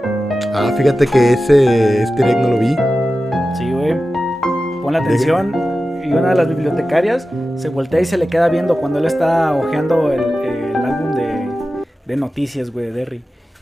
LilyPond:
\new Staff \with { instrumentName = "Grand piano" } { \time 3/4 \key f \minor \tempo 4 = 108 << { c''8 ees''8 f''4 aes''4 | g''4 f''4 e''4 | aes''4. bes''8 c'''4 | bes''4 f''4 e''4 |
f''2 r4 | \key c \minor ees''4 c''4 aes'16 bes'16 c''8 | d''4 g''4. r8 | } \\ { aes,4 <aes c' f'>4 <aes c' f'>4 | bes,4 <g des' bes'>4 <c g c' bes'>4 | f,4 <f c' c''>4 <f c' c''>4 | des4 <f des' bes'>4 <c g des' bes'>4 |
<f c' aes'>4 c4 f,4 | c'16 g'16 ees'16 g'16 c'16 ees'16 g'16 ees'16 c'16 aes'16 d'16 f'16 | b16 g'16 d'16 g'16 b16 d'16 g'16 d'16 b16 g'16 d'16 g'16 | } >> }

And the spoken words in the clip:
Ah, fíjate que ese este no lo vi. Sí, güey. Pon la atención y una de las bibliotecarias se voltea y se le queda viendo cuando él está hojeando el, el álbum de, de noticias, güey, de Derry.